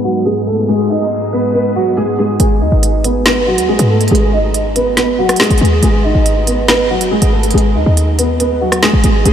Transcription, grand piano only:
0.04 0.23 F#3 medium
0.04 0.22 F#4 medium
0.25 0.44 G#3 medium
0.25 0.43 G#4 medium
0.47 0.65 A3 medium
0.47 0.65 A4 medium
0.68 0.87 G#3 medium
0.68 0.86 G#4 loud
0.90 1.31 D#4 medium
0.90 1.30 D#5 medium
1.33 1.51 B3 medium
1.33 1.51 B4 medium
1.54 1.73 B3 medium
1.54 1.72 B4 medium
1.76 1.94 F#3 medium
1.76 1.94 F#4 medium
1.97 2.15 G#3 medium
1.97 2.15 G#4 medium
2.19 2.37 G#3 medium
2.19 2.36 G#4 medium
2.40 2.58 G#3 medium
2.40 2.58 G#4 loud
2.61 3.02 D#4 medium
2.61 3.02 D#5 medium
3.04 3.23 B3 medium
3.04 3.22 B4 medium
3.26 3.44 B3 medium
3.26 3.44 B4 medium
3.47 3.65 F#3 medium
3.47 3.65 F#4 medium
3.69 3.87 G#3 medium
3.69 3.86 G#4 medium
3.90 4.08 A3 medium
3.90 4.08 A4 medium
4.11 4.30 G#3 medium
4.11 4.29 G#4 loud
4.33 4.73 D#4 medium
4.33 4.73 D#5 medium
4.76 4.94 B3 medium
4.76 4.93 B4 medium
4.97 5.15 B3 medium
4.97 5.15 B4 medium
5.18 5.37 F#3 medium
5.18 5.36 F#4 medium
5.40 5.58 G#3 medium
5.40 5.58 G#4 medium
5.61 5.80 G#3 medium
5.61 5.79 G#4 medium
5.83 6.01 G#3 medium
5.83 6.01 G#4 loud
6.04 6.45 D#4 medium
6.04 6.44 D#5 medium
6.47 6.65 B3 medium
6.47 6.65 B4 medium
6.68 6.87 B3 medium
6.68 6.86 B4 medium
6.90 7.08 F#3 medium
6.90 7.08 F#4 medium
7.11 7.30 G#3 medium
7.11 7.29 G#4 medium
7.33 7.51 A3 medium
7.33 7.51 A4 medium
7.54 7.73 G#3 medium
7.54 7.72 G#4 loud
7.75 8.16 D#4 medium
7.75 8.16 D#5 medium
8.18 8.37 B3 medium
8.18 8.36 B4 medium
8.40 8.58 B3 medium
8.40 8.58 B4 medium
8.61 8.80 F#3 medium
8.61 8.79 F#4 medium
8.83 9.01 G#3 medium
8.83 9.01 G#4 medium
9.04 9.23 G#3 medium
9.04 9.22 G#4 medium
9.25 9.32 G#3 medium
9.25 9.32 G#4 loud

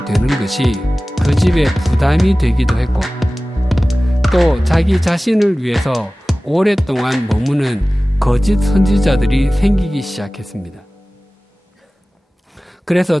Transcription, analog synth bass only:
0.15 0.28 G1 loud
0.83 0.96 G1 medium
1.33 1.48 G2 medium
1.52 1.64 G1 medium
1.86 2.36 D2 medium
2.35 2.83 B1 medium
2.88 3.01 B1 loud
3.56 3.69 B1 medium
3.71 4.53 B1 loud
4.59 4.94 D2 loud
4.93 5.05 E2 medium
7.80 9.81 G1 medium

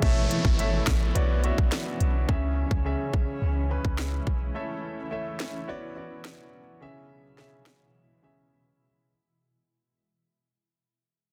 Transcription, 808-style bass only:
0.02 0.26 A1 loud
0.45 0.81 G#1 medium
0.87 1.11 A1 medium
1.16 1.51 B1 loud
1.58 1.70 B1 medium
2.00 2.24 B1 medium
2.29 2.65 C#2 loud
2.71 2.95 C#2 medium
3.14 3.26 B1 medium
3.42 3.78 C#2 loud
3.85 4.20 C#2 medium
4.27 4.51 B1 medium

